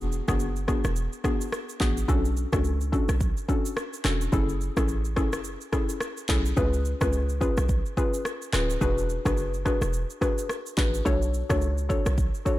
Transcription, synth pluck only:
0.00 0.24 B3 loud
0.00 0.24 D4 medium
0.00 0.25 F#4 medium
0.00 0.25 G#4 loud
0.28 0.45 B3 medium
0.28 0.45 D4 medium
0.28 0.45 F#4 medium
0.28 0.45 G#4 medium
0.68 0.88 B3 medium
0.68 0.88 D4 medium
0.68 0.88 F#4 medium
0.68 0.88 G#4 medium
1.24 1.44 B3 medium
1.24 1.44 D4 medium
1.24 1.44 F#4 medium
1.24 1.44 G#4 medium
1.80 2.00 B3 medium
1.80 2.00 D4 medium
1.80 2.00 F#4 medium
1.80 2.01 G#4 medium
2.08 2.49 C#4 medium
2.08 2.49 D4 medium
2.08 2.49 F#4 medium
2.08 2.49 A4 loud
2.53 2.69 C#4 medium
2.53 2.70 D4 medium
2.53 2.70 F#4 medium
2.53 2.70 A4 medium
2.92 3.12 C#4 medium
2.92 3.12 D4 medium
2.92 3.13 F#4 medium
2.92 3.13 A4 medium
3.48 3.68 C#4 medium
3.48 3.69 D4 medium
3.48 3.69 F#4 medium
3.48 3.69 A4 medium
4.04 4.24 C#4 medium
4.04 4.24 D4 medium
4.04 4.25 F#4 medium
4.04 4.25 A4 medium
4.32 4.73 C#4 medium
4.32 4.73 E4 medium
4.32 4.73 G#4 medium
4.32 4.73 A4 loud
4.77 4.94 C#4 medium
4.77 4.94 E4 medium
4.77 4.94 G#4 medium
4.77 4.94 A4 medium
5.16 5.36 C#4 medium
5.16 5.37 E4 medium
5.16 5.37 G#4 medium
5.16 5.37 A4 medium
5.72 5.93 C#4 medium
5.72 5.93 E4 medium
5.72 5.93 G#4 medium
5.72 5.93 A4 medium
6.29 6.49 C#4 medium
6.29 6.49 E4 medium
6.29 6.49 G#4 medium
6.29 6.49 A4 medium
6.57 6.97 C#4 loud
6.57 6.97 F4 medium
6.57 6.97 G#4 medium
6.57 6.98 B4 loud
7.01 7.18 C#4 medium
7.01 7.18 F4 medium
7.01 7.18 G#4 medium
7.01 7.18 B4 medium
7.41 7.61 C#4 medium
7.41 7.61 F4 medium
7.41 7.61 G#4 medium
7.41 7.61 B4 medium
7.97 8.17 C#4 medium
7.97 8.17 F4 medium
7.97 8.17 G#4 medium
7.97 8.17 B4 medium
8.53 8.73 C#4 medium
8.53 8.73 F4 medium
8.53 8.73 G#4 medium
8.53 8.73 B4 medium
8.81 9.22 D4 loud
8.81 9.22 F#4 medium
8.81 9.22 G#4 medium
8.81 9.22 B4 loud
9.25 9.42 D4 medium
9.25 9.42 F#4 medium
9.25 9.42 G#4 medium
9.25 9.43 B4 medium
9.65 9.85 D4 medium
9.65 9.85 F#4 medium
9.65 9.86 G#4 medium
9.65 9.86 B4 medium
10.21 10.41 D4 medium
10.21 10.41 F#4 medium
10.21 10.41 G#4 medium
10.21 10.42 B4 medium
10.77 10.97 D4 medium
10.77 10.97 F#4 medium
10.77 10.97 G#4 medium
10.77 10.98 B4 medium
11.05 11.46 D4 loud
11.05 11.46 F#4 medium
11.05 11.46 A4 medium
11.05 11.46 C#5 loud
11.49 11.67 D4 medium
11.49 11.67 F#4 medium
11.49 11.67 A4 medium
11.49 11.67 C#5 medium
11.89 12.09 D4 medium
11.89 12.09 F#4 medium
11.89 12.10 A4 medium
11.89 12.10 C#5 medium
12.45 12.59 D4 medium
12.45 12.59 F#4 medium
12.45 12.59 A4 medium
12.45 12.59 C#5 medium

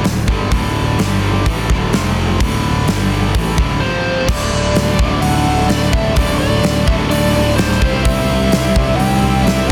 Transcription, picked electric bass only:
0.05 0.27 D1 medium
0.29 0.50 G1 medium
0.52 0.96 D1 medium
0.99 1.43 G1 medium
1.46 1.68 A1 medium
1.70 1.92 D1 medium
1.94 2.38 F1 medium
2.41 2.85 D1 medium
2.88 3.31 G1 medium
3.35 3.57 A1 medium
3.58 3.80 D1 medium
4.28 4.49 D1 loud
4.53 4.73 D1 medium
4.76 4.97 D1 medium
5.00 5.20 D1 medium
5.22 5.43 D1 medium
5.47 5.67 D1 loud
5.70 6.11 D1 loud
6.17 6.38 D1 medium
6.41 6.62 D1 medium
6.64 6.85 D1 medium
6.88 7.08 D1 loud
7.12 7.32 D1 medium
7.35 7.56 D1 loud
7.58 7.79 D1 loud
7.82 8.02 C2 medium
8.05 8.26 C2 loud
8.29 8.50 C2 medium
8.53 8.73 C2 medium
8.76 8.97 C2 medium
9.00 9.20 C2 medium
9.22 9.43 C2 loud
9.46 9.71 C2 loud

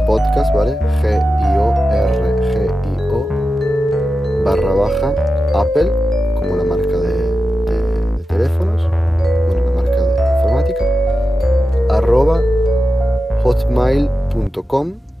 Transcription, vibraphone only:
0.00 0.18 D#5 loud
0.18 0.38 F#5 loud
0.38 0.49 E5 medium
0.49 0.78 D5 medium
1.12 1.44 F#5 loud
1.44 1.75 F5 loud
1.76 1.95 E5 medium
1.95 2.06 C#5 medium
2.07 2.64 A4 medium
2.98 3.63 G#4 medium
3.61 3.93 A4 medium
3.93 4.22 B4 medium
4.24 4.56 A4 medium
4.55 4.87 B4 medium
4.86 5.18 C#5 loud
5.17 5.49 D5 loud
5.48 6.13 C5 medium
6.12 6.44 D5 medium
6.44 7.95 A4 medium
9.19 9.24 C#5 medium
9.25 9.88 B4 medium
9.86 10.18 C#5 loud
10.18 10.50 E5 loud
10.48 10.81 B4 medium
10.79 11.09 C#5 loud
11.10 11.43 D5 loud
11.40 11.55 C5 medium
11.72 12.37 A#4 medium
12.35 12.64 A4 medium
12.66 14.19 C#5 medium

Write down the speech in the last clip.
podcast, ¿vale? G-I-O-R-G-I-O, barra baja, Apple, como la marca de, de, de teléfonos, bueno, la marca de informática, arroba hotmail.com,